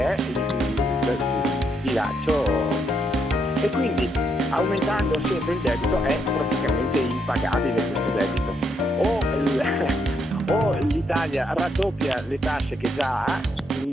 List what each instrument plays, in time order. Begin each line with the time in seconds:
Already playing: fingered electric bass D#2
0.18 snare, ride
0.35 fingered electric bass C2, upright piano D#4 G#4 C5 D#5, ride
0.60 kick, snare, ride
0.77 fingered electric bass C#2, upright piano C#3 F4 G#4 C#5 F5, kick, ride
1.03 snare, ride
1.19 fingered electric bass C2, upright piano F4 G#4 C#5 G#5, ride
1.45 fingered electric bass A#1, snare, ride
1.62 fingered electric bass G#1, kick, ride
1.87 snare, ride
2.04 fingered electric bass D2, upright piano C6, ride
2.29 upright piano C#6, kick, snare, ride
2.46 fingered electric bass D#2, upright piano D#3 D#4 G#4 C5 D#5, kick, ride
2.71 snare, ride
2.87 fingered electric bass A#1, upright piano D#4 G#4 C5 F5, ride
3.14 fingered electric bass C2, kick, snare, ride
3.30 fingered electric bass D#2, upright piano D#3 D#4 G4 A#4 D#5, kick, ride
3.56 snare, ride
3.72 fingered electric bass F2, upright piano D#4 G4 A#4 F5, ride
3.98 kick, snare, ride
4.15 fingered electric bass D#2, upright piano D#4 G4 A#4 F5, kick, ride
4.40 snare, ride
4.56 fingered electric bass A#1, upright piano D#4 G4 A#4 C5, ride
4.82 fingered electric bass C#2, snare, ride
4.99 fingered electric bass C2, upright piano D#3, kick, ride
5.24 upright piano D#6, snare, ride
5.41 fingered electric bass A#1, upright piano C6, ride
5.67 upright piano A#5, kick, snare, ride
5.82 fingered electric bass G#1, upright piano G#2 D#4 F#4 G#4 C5, kick, ride
6.09 snare, ride
6.25 fingered electric bass A#1, upright piano D#4 F#4 G#4 C5, ride
6.52 fingered electric bass C2, snare, ride
6.67 fingered electric bass F1, upright piano D#4 F4 A4 C5, kick, ride
6.94 snare, ride
7.10 fingered electric bass A1, upright piano C6, ride
7.36 upright piano A5, kick, snare, ride
7.52 fingered electric bass A#1, upright piano A#2 D4 F4 A#4 D5, kick, ride
7.78 snare, ride
7.95 fingered electric bass C2, upright piano D4 F4 A#4 C5, ride
8.20 fingered electric bass A#1, snare, ride
8.37 fingered electric bass D2, kick, ride
8.62 snare, ride
8.79 fingered electric bass F2, upright piano D4 F4 A#4 D5, ride
9.04 kick, snare, ride
9.21 fingered electric bass D#2, upright piano D#3 D#4 G4 A#4 D#5, kick, ride
9.47 snare, ride
9.63 fingered electric bass F2, upright piano D#4 F4 A#4 F5, ride
9.68 upright piano G4
9.89 fingered electric bass G2, kick, snare, ride
10.06 fingered electric bass D#2, kick, snare
10.19 snare
10.31 high tom
10.40 high tom
10.48 fingered electric bass G1, upright piano D#4 G4 A#4 F5, mid tom
10.61 mid tom
10.73 floor tom
10.82 floor tom
10.90 fingered electric bass G#1, kick, closed hi-hat
11.16 snare, closed hi-hat
11.33 fingered electric bass C2, closed hi-hat
11.58 fingered electric bass A#1, snare, closed hi-hat
11.75 fingered electric bass G#1, kick, closed hi-hat
12.00 snare, closed hi-hat
12.17 fingered electric bass G1, closed hi-hat
12.43 kick, snare, closed hi-hat
12.60 fingered electric bass G#1, kick, closed hi-hat
12.85 snare, closed hi-hat
13.02 fingered electric bass G1, closed hi-hat
13.27 fingered electric bass G#1, snare, closed hi-hat
13.44 fingered electric bass F1, kick, closed hi-hat
13.70 snare, closed hi-hat